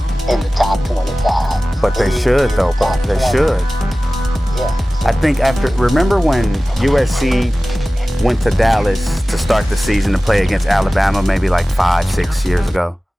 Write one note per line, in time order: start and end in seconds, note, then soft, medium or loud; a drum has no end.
0.00 9.65 E3 medium
0.00 9.65 B3 medium
0.09 0.12 E2 medium
0.09 snare medium
0.09 closed hi-hat medium
0.09 mid tom medium
0.19 0.30 E1 loud
0.19 open hi-hat loud
0.19 tambourine medium
0.31 0.41 E1 medium
0.31 0.39 G3 medium
0.31 closed hi-hat medium
0.41 0.45 E2 loud
0.41 kick loud
0.41 snare loud
0.41 closed hi-hat medium
0.41 ride medium
0.41 tambourine medium
0.53 0.61 E2 medium
0.53 snare medium
0.53 closed hi-hat medium
0.63 0.74 E1 loud
0.63 open hi-hat loud
0.63 tambourine medium
0.74 0.85 E1 medium
0.74 closed hi-hat medium
0.74 mid tom medium
0.85 0.94 E2 medium
0.85 kick loud
0.85 closed hi-hat medium
0.85 ride medium
0.85 tambourine medium
0.96 closed hi-hat soft
1.07 1.18 E1 loud
1.07 1.20 E1 medium
1.07 open hi-hat loud
1.07 tambourine medium
1.18 1.29 E1 medium
1.18 1.22 E2 medium
1.18 closed hi-hat medium
1.29 1.38 E2 loud
1.29 kick loud
1.29 snare loud
1.29 closed hi-hat medium
1.29 ride medium
1.29 tambourine medium
1.40 1.44 E2 medium
1.40 closed hi-hat medium
1.40 mid tom medium
1.51 1.61 E1 loud
1.51 1.60 F#2 loud
1.51 kick medium
1.51 open hi-hat loud
1.51 tambourine medium
1.62 1.72 E1 medium
1.62 1.74 E2 loud
1.62 closed hi-hat medium
1.73 1.82 E3 medium
1.73 kick loud
1.73 closed hi-hat medium
1.73 ride medium
1.73 tambourine medium
1.84 1.87 E2 medium
1.84 closed hi-hat medium
1.94 2.05 E1 loud
1.94 open hi-hat loud
1.94 tambourine medium
2.06 2.16 E1 medium
2.06 closed hi-hat medium
2.06 mid tom medium
2.16 2.23 D#2 loud
2.16 kick loud
2.16 snare loud
2.16 closed hi-hat medium
2.16 ride medium
2.16 tambourine medium
2.28 2.34 D#2 medium
2.28 closed hi-hat medium
2.38 2.49 E1 loud
2.38 open hi-hat loud
2.38 tambourine medium
2.50 2.60 E1 medium
2.50 open hi-hat medium
2.60 2.70 E2 medium
2.60 kick loud
2.60 closed hi-hat medium
2.60 ride medium
2.60 tambourine medium
2.72 closed hi-hat soft
2.82 2.93 E1 loud
2.82 2.95 E1 medium
2.82 open hi-hat loud
2.82 tambourine medium
2.93 3.04 E1 medium
2.93 2.97 E2 medium
2.93 closed hi-hat soft
3.04 3.13 E2 loud
3.04 kick loud
3.04 snare loud
3.04 closed hi-hat medium
3.04 open hi-hat medium
3.04 ride medium
3.15 3.19 E2 medium
3.15 closed hi-hat medium
3.15 mid tom medium
3.26 3.37 E1 loud
3.26 3.35 F#2 loud
3.26 open hi-hat loud
3.26 tambourine medium
3.37 3.48 E1 medium
3.37 3.49 E2 loud
3.37 closed hi-hat soft
3.48 3.57 E3 medium
3.48 kick loud
3.48 closed hi-hat medium
3.48 ride medium
3.48 tambourine medium
3.59 3.63 E2 medium
3.59 snare soft
3.59 closed hi-hat medium
3.70 3.81 E1 loud
3.70 open hi-hat loud
3.70 tambourine medium
3.81 3.91 E1 medium
3.81 3.90 G3 medium
3.81 closed hi-hat medium
3.81 mid tom medium
3.91 3.95 E2 loud
3.91 kick loud
3.91 snare loud
3.91 closed hi-hat medium
3.91 ride medium
3.91 tambourine medium
4.03 4.12 E2 medium
4.03 snare medium
4.03 closed hi-hat soft
4.13 4.24 E1 loud
4.13 open hi-hat loud
4.13 tambourine medium
4.25 4.35 E1 medium
4.25 closed hi-hat medium
4.35 4.45 E2 medium
4.35 kick loud
4.35 closed hi-hat medium
4.35 ride medium
4.35 tambourine medium
4.47 closed hi-hat soft
4.47 mid tom medium
4.57 4.68 E1 loud
4.57 4.70 E1 medium
4.57 open hi-hat loud
4.57 tambourine medium
4.69 4.79 E1 medium
4.69 4.72 E2 medium
4.69 closed hi-hat soft
4.79 4.89 E2 loud
4.79 kick loud
4.79 snare loud
4.79 closed hi-hat medium
4.79 ride medium
4.79 tambourine medium
4.90 4.94 E2 medium
4.90 closed hi-hat soft
5.01 5.12 E1 loud
5.01 5.11 F#2 loud
5.01 kick medium
5.01 open hi-hat loud
5.01 tambourine medium
5.12 5.23 E1 medium
5.12 5.25 E2 loud
5.12 closed hi-hat soft
5.12 mid tom loud
5.23 5.32 E3 medium
5.23 kick loud
5.23 closed hi-hat medium
5.23 ride medium
5.23 tambourine medium
5.34 5.38 E2 medium
5.34 closed hi-hat medium
5.45 5.56 E1 loud
5.45 open hi-hat loud
5.45 tambourine medium
5.56 5.67 E1 medium
5.56 5.65 G3 medium
5.56 closed hi-hat soft
5.67 5.71 E2 loud
5.67 kick loud
5.67 snare loud
5.67 closed hi-hat medium
5.67 ride medium
5.67 tambourine medium
5.78 5.87 E2 medium
5.78 closed hi-hat soft
5.78 mid tom medium
5.89 5.99 E1 loud
5.89 open hi-hat loud
5.89 tambourine medium
6.00 6.10 E1 medium
6.00 open hi-hat medium
6.11 6.20 E2 medium
6.11 kick loud
6.11 closed hi-hat medium
6.11 ride medium
6.11 tambourine medium
6.22 closed hi-hat soft
6.33 6.43 E1 loud
6.33 6.45 E1 medium
6.33 open hi-hat loud
6.33 tambourine medium
6.44 6.54 E1 medium
6.44 6.47 E2 medium
6.44 closed hi-hat medium
6.44 mid tom medium
6.54 6.64 E2 loud
6.54 kick loud
6.54 snare loud
6.54 closed hi-hat medium
6.54 open hi-hat medium
6.54 ride medium
6.66 6.69 E2 medium
6.66 closed hi-hat medium
6.76 6.87 E1 loud
6.76 6.86 F#2 loud
6.76 open hi-hat loud
6.76 tambourine medium
6.88 6.98 E1 medium
6.88 7.00 E2 loud
6.88 snare soft
6.88 closed hi-hat soft
6.98 7.08 E3 medium
6.98 kick loud
6.98 closed hi-hat medium
6.98 ride medium
6.98 tambourine medium
7.10 7.13 E2 medium
7.10 closed hi-hat medium
7.10 mid tom loud
7.20 7.31 E1 loud
7.20 open hi-hat loud
7.20 tambourine medium
7.31 7.42 E1 medium
7.31 7.40 G3 medium
7.31 snare soft
7.31 closed hi-hat medium
7.42 7.46 E2 loud
7.42 kick loud
7.42 snare loud
7.42 closed hi-hat medium
7.42 ride medium
7.42 tambourine medium
7.53 7.62 E2 medium
7.53 snare medium
7.53 closed hi-hat soft
7.64 7.75 E1 loud
7.64 snare medium
7.64 open hi-hat loud
7.64 open hi-hat medium
7.70 snare loud
7.70 open hi-hat medium
7.75 7.86 E1 medium
7.75 snare medium
7.75 closed hi-hat medium
7.75 open hi-hat medium
7.75 mid tom loud
7.81 snare medium
7.81 open hi-hat medium
7.86 7.95 E2 medium
7.86 kick loud
7.86 closed hi-hat medium
7.86 ride medium
7.86 tambourine medium
7.97 closed hi-hat medium
8.08 8.18 E1 loud
8.08 8.21 E1 medium
8.08 open hi-hat loud
8.08 tambourine medium
8.19 8.29 E1 medium
8.19 8.23 E2 medium
8.19 closed hi-hat medium
8.30 8.39 E2 loud
8.30 kick loud
8.30 snare loud
8.30 closed hi-hat medium
8.30 ride medium
8.30 tambourine medium
8.41 8.44 E2 medium
8.41 closed hi-hat medium
8.41 mid tom loud
8.51 8.62 E1 loud
8.51 8.61 F#2 loud
8.51 kick medium
8.51 open hi-hat loud
8.51 tambourine medium
8.63 8.73 E1 medium
8.63 8.75 E2 loud
8.63 closed hi-hat medium
8.73 8.83 E3 medium
8.73 kick loud
8.73 closed hi-hat medium
8.73 ride medium
8.73 tambourine medium
8.85 8.88 E2 medium
8.85 snare soft
8.85 closed hi-hat medium
8.95 9.06 E1 loud
8.95 open hi-hat loud
8.95 tambourine medium
9.07 9.17 E1 medium
9.07 9.15 E3 medium
9.07 closed hi-hat medium
9.07 mid tom loud
9.17 9.21 D#2 medium
9.17 kick loud
9.17 snare loud
9.17 closed hi-hat medium
9.17 open hi-hat medium
9.17 ride medium
9.28 9.37 E3 medium
9.28 snare medium
9.28 closed hi-hat medium
9.39 9.50 E1 loud
9.39 9.45 D#2 loud
9.39 snare loud
9.39 open hi-hat loud
9.39 tambourine medium
9.50 9.61 E1 medium
9.50 snare loud
9.50 snare medium
9.50 open hi-hat medium
9.61 9.70 E2 medium
9.61 kick loud
9.61 closed hi-hat medium
9.61 crash loud
9.61 ride medium
9.61 tambourine medium
9.72 closed hi-hat medium
9.83 9.96 E1 medium
9.83 9.94 E1 loud
9.83 open hi-hat loud
9.83 tambourine medium
9.94 10.05 E1 medium
9.94 9.98 E2 medium
9.94 closed hi-hat medium
10.05 10.14 E2 loud
10.05 kick loud
10.05 snare loud
10.05 closed hi-hat loud
10.05 open hi-hat medium
10.05 ride medium
10.16 10.20 E2 medium
10.16 closed hi-hat medium
10.27 10.37 E1 loud
10.27 10.36 F#2 loud
10.27 open hi-hat loud
10.27 tambourine medium
10.38 10.48 E1 medium
10.38 10.50 E2 loud
10.38 closed hi-hat medium
10.38 mid tom medium
10.48 10.58 E3 medium
10.48 kick loud
10.48 closed hi-hat medium
10.48 ride medium
10.48 tambourine medium
10.60 10.63 E2 medium
10.60 snare medium
10.60 closed hi-hat medium
10.70 10.81 E1 loud
10.70 open hi-hat loud
10.70 mid tom medium
10.70 tambourine medium
10.82 10.92 E1 medium
10.82 10.90 G3 medium
10.82 closed hi-hat medium
10.82 mid tom medium
10.92 10.96 E2 loud
10.92 kick loud
10.92 snare loud
10.92 closed hi-hat medium
10.92 ride medium
10.92 tambourine medium
11.04 11.12 E2 medium
11.04 snare medium
11.04 closed hi-hat medium
11.04 mid tom medium
11.14 11.25 E1 loud
11.14 open hi-hat loud
11.14 tambourine medium
11.26 11.36 E1 medium
11.26 closed hi-hat medium
11.36 11.46 E2 medium
11.36 kick loud
11.36 closed hi-hat loud
11.36 ride medium
11.36 tambourine medium
11.48 closed hi-hat medium
11.58 11.69 E1 loud
11.58 11.71 E1 medium
11.58 open hi-hat loud
11.58 tambourine medium
11.69 11.80 E1 medium
11.69 11.73 E2 medium
11.69 closed hi-hat medium
11.80 11.89 E2 loud
11.80 kick loud
11.80 snare loud
11.80 closed hi-hat medium
11.80 ride medium
11.80 tambourine medium
11.91 11.95 E2 medium
11.91 closed hi-hat medium
12.02 12.13 E1 loud
12.02 12.11 F#2 loud
12.02 open hi-hat loud
12.02 tambourine medium
12.13 12.23 E1 medium
12.13 12.25 E2 loud
12.13 closed hi-hat medium
12.13 mid tom medium
12.24 12.33 E3 medium
12.24 kick loud
12.24 closed hi-hat medium
12.24 ride medium
12.24 tambourine medium
12.35 12.39 E2 medium
12.35 closed hi-hat medium
12.46 12.56 E1 loud
12.46 kick medium
12.46 open hi-hat loud
12.46 mid tom medium
12.46 tambourine medium
12.57 12.67 E1 medium
12.57 12.66 G3 medium
12.57 closed hi-hat medium
12.57 mid tom medium
12.68 12.71 E2 loud
12.68 kick loud
12.68 snare loud
12.68 closed hi-hat medium
12.68 ride medium
12.68 tambourine medium